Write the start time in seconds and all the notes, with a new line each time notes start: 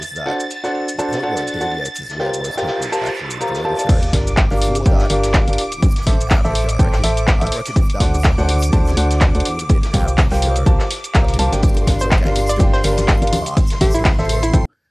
Already playing: A6
0.02 ride, cabasa
0.16 cabasa
0.26 D4 F#4 A4 C5 F#5, snare, ride
0.40 cabasa
0.51 ride, cabasa
0.64 D4 F#4 A4 C5 F#5, snare, cabasa
0.75 ride
0.88 cabasa
0.99 D4 F#4 A4 C5 A5, ride, cabasa
1.12 snare, cabasa
1.23 D4 F#4 A4 C5 F#5, ride
1.36 snare, cabasa
1.47 ride, cabasa
1.61 D4 F#4 A4 C5 F#5, cabasa
1.71 ride
1.85 cabasa
1.95 ride, noise sweep, cabasa
2.09 snare, cabasa
2.19 F4 G4 A#4 C5 G5, snare, ride
2.34 cabasa
2.44 ride, cabasa
2.57 F4 G4 A#4 C5 G5, snare, cabasa
2.68 snare, ride
2.81 snare, cabasa
2.92 F4 G4 A#4 C5 A5, ride, cabasa
3.05 snare, cabasa
3.16 snare, ride
3.30 cabasa
3.40 F4 G4 A#4 C5 A#5, ride, cabasa
3.54 snare, cabasa
3.65 F4 G4 A#4 C5 A5, ride
3.78 F4 G4 A#4 D5 A5, snare, cabasa
3.89 D6, kick, closed hi-hat, crash, ride, sub drop, cabasa
4.03 closed hi-hat, cabasa
4.13 G1 D4 F4 G4 A#4 F5, kick, snare, open hi-hat, ride
4.27 cabasa
4.36 kick, snare, clap, closed hi-hat, ride, cabasa
4.50 G1 D4 F4 G4 A#4 F5, snare, cabasa
4.61 open hi-hat, ride
4.75 closed hi-hat, cabasa
4.85 G1 D4 F4 G4 A#4 G5, kick, closed hi-hat, ride, cabasa
4.99 snare, cabasa
5.09 G1 D4 F4 G4 A#4 F5, open hi-hat, ride
5.24 snare, closed hi-hat, cabasa
5.34 kick, snare, clap, closed hi-hat, ride, cabasa
5.48 G1 D4 F4 G4 A#4 F5, closed hi-hat, cabasa
5.53 closed hi-hat
5.58 open hi-hat, ride
5.72 closed hi-hat, cabasa
5.82 kick, closed hi-hat, ride, cabasa
5.96 snare, closed hi-hat, cabasa
6.07 A1 A4 C5 E5, kick, snare, open hi-hat, ride
6.21 cabasa
6.30 kick, snare, clap, closed hi-hat, ride, cabasa
6.44 A1 A4 C5 E5, snare, cabasa
6.55 open hi-hat, ride
6.69 closed hi-hat, cabasa
6.79 A1 A4 C5 G5, kick, closed hi-hat, ride, cabasa
6.93 snare, clap, cabasa
7.03 A1 A4 C5 E5, snare, open hi-hat, ride
7.17 closed hi-hat, cabasa
7.27 kick, snare, clap, closed hi-hat, cabasa
7.41 A1 A4 C5 E5, snare, closed hi-hat, cabasa
7.47 closed hi-hat
7.52 open hi-hat, ride
7.65 snare, closed hi-hat, cabasa
7.76 kick, closed hi-hat, ride, cabasa
7.90 closed hi-hat, cabasa
8.00 D2 D4 F#4 A4 C5 F#5, kick, snare, open hi-hat, ride
8.14 cabasa
8.24 kick, snare, clap, closed hi-hat, ride, cabasa
8.38 D2 D4 F#4 A4 C5 F#5, snare, cabasa
8.49 open hi-hat, ride
8.62 closed hi-hat, cabasa
8.72 D2 D4 F#4 A4 C5 A5, kick, closed hi-hat, ride, cabasa
8.87 snare, cabasa
8.97 D2 D4 F#4 A4 C5 F#5, open hi-hat, ride
9.11 snare, closed hi-hat, cabasa
9.20 kick, snare, clap, closed hi-hat, ride, cabasa
9.35 D2 D4 F#4 A4 C5 F#5, closed hi-hat, cabasa
9.40 closed hi-hat
9.45 open hi-hat, ride
9.59 closed hi-hat, cabasa
9.69 kick, closed hi-hat, ride, cabasa
9.83 snare, closed hi-hat, cabasa
9.93 C2 F4 G4 A#4 C5 G5, kick, snare, open hi-hat, ride
10.08 cabasa
10.18 kick, snare, clap, closed hi-hat, ride, cabasa
10.32 C2 F4 G4 A#4 C5 G5, snare, cabasa
10.42 open hi-hat, ride
10.56 closed hi-hat, cabasa
10.66 C2 F4 G4 A#4 C5 A5, kick, closed hi-hat, ride, cabasa
10.79 snare, clap, cabasa
10.91 snare, open hi-hat, ride
11.04 closed hi-hat, cabasa
11.15 C2 F4 G4 A#4 C5 A#5, kick, snare, clap, closed hi-hat, ride, cabasa
11.28 snare, closed hi-hat, cabasa
11.34 closed hi-hat
11.39 C2 F4 G4 A#4 C5 A5, open hi-hat, ride
11.52 G1 D4 F4 G4 A#4 G5, snare, closed hi-hat, cabasa
11.62 C6, kick, closed hi-hat, ride, tambourine, cabasa
11.77 closed hi-hat, tambourine, cabasa
11.87 G1 D4 F4 G4 A#4 F5, kick, snare, open hi-hat, ride, tambourine, high conga
12.01 C5, tambourine, cabasa
12.11 kick, snare, clap, closed hi-hat, ride, tambourine, cabasa
12.25 G1 D4 F4 G4 A#4 F5, snare, high conga, cabasa
12.35 open hi-hat, ride, tambourine
12.49 D5, closed hi-hat, tambourine, cabasa
12.59 G1 D4 F4 G4 A#4 G5, kick, closed hi-hat, ride, tambourine, high conga, cabasa
12.74 C5, snare, cabasa
12.84 G1 D4 F4 G4 A#4 F5, open hi-hat, ride, tambourine
12.97 snare, closed hi-hat, tambourine, high conga, cabasa
13.08 kick, snare, clap, closed hi-hat, ride, tambourine, cabasa
13.22 G1 D4 F4 G4 A#4 F5, closed hi-hat, tambourine, cabasa
13.27 closed hi-hat
13.33 open hi-hat, ride, tambourine, high conga
13.46 closed hi-hat, tambourine, cabasa
13.57 kick, closed hi-hat, ride, tambourine, cabasa
13.70 snare, closed hi-hat, tambourine, cabasa
13.81 A1 G4 A4 C5 E5, kick, snare, open hi-hat, tambourine, high conga
13.94 E4, tambourine, cabasa
14.05 kick, snare, clap, closed hi-hat, ride, tambourine, cabasa
14.18 A1 A4 C5 E5, snare, high conga, cabasa
14.29 open hi-hat, ride, tambourine
14.43 E4, closed hi-hat, tambourine, cabasa
14.53 A1 A4 C5 G5, kick, closed hi-hat, ride, tambourine, high conga, cabasa